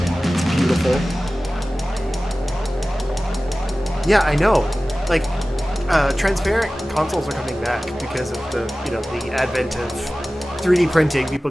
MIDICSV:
0, 0, Header, 1, 3, 480
1, 0, Start_track
1, 0, Tempo, 344828
1, 1296, Time_signature, 4, 2, 24, 8
1, 15824, End_track
2, 0, Start_track
2, 0, Title_t, "Wobble bass"
2, 0, Program_c, 0, 39
2, 0, Note_on_c, 0, 41, 104
2, 1037, Note_off_c, 0, 41, 0
2, 1056, Note_on_c, 0, 39, 99
2, 1277, Note_off_c, 0, 39, 0
2, 1296, Note_on_c, 0, 29, 80
2, 8952, Note_off_c, 0, 29, 0
2, 8976, Note_on_c, 0, 37, 85
2, 15824, Note_off_c, 0, 37, 0
2, 15824, End_track
3, 0, Start_track
3, 0, Title_t, "Drums"
3, 97, Note_on_c, 9, 42, 100
3, 236, Note_off_c, 9, 42, 0
3, 336, Note_on_c, 9, 38, 68
3, 336, Note_on_c, 9, 42, 86
3, 476, Note_off_c, 9, 38, 0
3, 476, Note_off_c, 9, 42, 0
3, 497, Note_on_c, 9, 38, 74
3, 576, Note_on_c, 9, 42, 99
3, 636, Note_off_c, 9, 38, 0
3, 657, Note_on_c, 9, 38, 78
3, 716, Note_off_c, 9, 42, 0
3, 796, Note_off_c, 9, 38, 0
3, 816, Note_on_c, 9, 38, 89
3, 816, Note_on_c, 9, 42, 84
3, 956, Note_off_c, 9, 38, 0
3, 956, Note_off_c, 9, 42, 0
3, 976, Note_on_c, 9, 38, 95
3, 1056, Note_on_c, 9, 42, 99
3, 1115, Note_off_c, 9, 38, 0
3, 1135, Note_on_c, 9, 38, 103
3, 1195, Note_off_c, 9, 42, 0
3, 1275, Note_off_c, 9, 38, 0
3, 1297, Note_on_c, 9, 42, 78
3, 1297, Note_on_c, 9, 49, 80
3, 1436, Note_off_c, 9, 42, 0
3, 1436, Note_off_c, 9, 49, 0
3, 1537, Note_on_c, 9, 42, 91
3, 1676, Note_off_c, 9, 42, 0
3, 1776, Note_on_c, 9, 42, 75
3, 1915, Note_off_c, 9, 42, 0
3, 2016, Note_on_c, 9, 42, 90
3, 2155, Note_off_c, 9, 42, 0
3, 2256, Note_on_c, 9, 42, 79
3, 2396, Note_off_c, 9, 42, 0
3, 2496, Note_on_c, 9, 42, 88
3, 2635, Note_off_c, 9, 42, 0
3, 2736, Note_on_c, 9, 42, 85
3, 2875, Note_off_c, 9, 42, 0
3, 2976, Note_on_c, 9, 42, 96
3, 3115, Note_off_c, 9, 42, 0
3, 3215, Note_on_c, 9, 42, 78
3, 3354, Note_off_c, 9, 42, 0
3, 3455, Note_on_c, 9, 42, 89
3, 3594, Note_off_c, 9, 42, 0
3, 3695, Note_on_c, 9, 42, 72
3, 3835, Note_off_c, 9, 42, 0
3, 3934, Note_on_c, 9, 42, 85
3, 4073, Note_off_c, 9, 42, 0
3, 4174, Note_on_c, 9, 42, 78
3, 4314, Note_off_c, 9, 42, 0
3, 4415, Note_on_c, 9, 42, 88
3, 4554, Note_off_c, 9, 42, 0
3, 4655, Note_on_c, 9, 42, 76
3, 4794, Note_off_c, 9, 42, 0
3, 4896, Note_on_c, 9, 42, 92
3, 5035, Note_off_c, 9, 42, 0
3, 5136, Note_on_c, 9, 42, 75
3, 5275, Note_off_c, 9, 42, 0
3, 5377, Note_on_c, 9, 42, 85
3, 5516, Note_off_c, 9, 42, 0
3, 5617, Note_on_c, 9, 42, 70
3, 5756, Note_off_c, 9, 42, 0
3, 5857, Note_on_c, 9, 42, 84
3, 5996, Note_off_c, 9, 42, 0
3, 6097, Note_on_c, 9, 42, 73
3, 6236, Note_off_c, 9, 42, 0
3, 6337, Note_on_c, 9, 42, 86
3, 6476, Note_off_c, 9, 42, 0
3, 6577, Note_on_c, 9, 42, 78
3, 6716, Note_off_c, 9, 42, 0
3, 6817, Note_on_c, 9, 42, 85
3, 6956, Note_off_c, 9, 42, 0
3, 7057, Note_on_c, 9, 42, 69
3, 7196, Note_off_c, 9, 42, 0
3, 7297, Note_on_c, 9, 42, 81
3, 7436, Note_off_c, 9, 42, 0
3, 7537, Note_on_c, 9, 42, 70
3, 7676, Note_off_c, 9, 42, 0
3, 7776, Note_on_c, 9, 42, 80
3, 7915, Note_off_c, 9, 42, 0
3, 8017, Note_on_c, 9, 42, 71
3, 8156, Note_off_c, 9, 42, 0
3, 8256, Note_on_c, 9, 42, 85
3, 8396, Note_off_c, 9, 42, 0
3, 8497, Note_on_c, 9, 42, 75
3, 8636, Note_off_c, 9, 42, 0
3, 8736, Note_on_c, 9, 42, 86
3, 8875, Note_off_c, 9, 42, 0
3, 8976, Note_on_c, 9, 42, 71
3, 9115, Note_off_c, 9, 42, 0
3, 9216, Note_on_c, 9, 42, 84
3, 9355, Note_off_c, 9, 42, 0
3, 9456, Note_on_c, 9, 42, 71
3, 9596, Note_off_c, 9, 42, 0
3, 9695, Note_on_c, 9, 42, 86
3, 9834, Note_off_c, 9, 42, 0
3, 9936, Note_on_c, 9, 42, 71
3, 10075, Note_off_c, 9, 42, 0
3, 10176, Note_on_c, 9, 42, 81
3, 10315, Note_off_c, 9, 42, 0
3, 10416, Note_on_c, 9, 42, 75
3, 10555, Note_off_c, 9, 42, 0
3, 10657, Note_on_c, 9, 42, 86
3, 10796, Note_off_c, 9, 42, 0
3, 10897, Note_on_c, 9, 42, 73
3, 11036, Note_off_c, 9, 42, 0
3, 11137, Note_on_c, 9, 42, 87
3, 11276, Note_off_c, 9, 42, 0
3, 11376, Note_on_c, 9, 42, 73
3, 11515, Note_off_c, 9, 42, 0
3, 11616, Note_on_c, 9, 42, 87
3, 11755, Note_off_c, 9, 42, 0
3, 11856, Note_on_c, 9, 42, 77
3, 11996, Note_off_c, 9, 42, 0
3, 12097, Note_on_c, 9, 42, 85
3, 12236, Note_off_c, 9, 42, 0
3, 12337, Note_on_c, 9, 42, 77
3, 12476, Note_off_c, 9, 42, 0
3, 12577, Note_on_c, 9, 42, 90
3, 12716, Note_off_c, 9, 42, 0
3, 12816, Note_on_c, 9, 42, 79
3, 12956, Note_off_c, 9, 42, 0
3, 13057, Note_on_c, 9, 42, 91
3, 13197, Note_off_c, 9, 42, 0
3, 13297, Note_on_c, 9, 42, 76
3, 13437, Note_off_c, 9, 42, 0
3, 13537, Note_on_c, 9, 42, 91
3, 13676, Note_off_c, 9, 42, 0
3, 13776, Note_on_c, 9, 42, 78
3, 13916, Note_off_c, 9, 42, 0
3, 14017, Note_on_c, 9, 42, 89
3, 14156, Note_off_c, 9, 42, 0
3, 14257, Note_on_c, 9, 42, 82
3, 14396, Note_off_c, 9, 42, 0
3, 14497, Note_on_c, 9, 42, 90
3, 14636, Note_off_c, 9, 42, 0
3, 14736, Note_on_c, 9, 42, 81
3, 14875, Note_off_c, 9, 42, 0
3, 14976, Note_on_c, 9, 42, 94
3, 15116, Note_off_c, 9, 42, 0
3, 15217, Note_on_c, 9, 42, 78
3, 15356, Note_off_c, 9, 42, 0
3, 15457, Note_on_c, 9, 42, 96
3, 15596, Note_off_c, 9, 42, 0
3, 15696, Note_on_c, 9, 42, 83
3, 15824, Note_off_c, 9, 42, 0
3, 15824, End_track
0, 0, End_of_file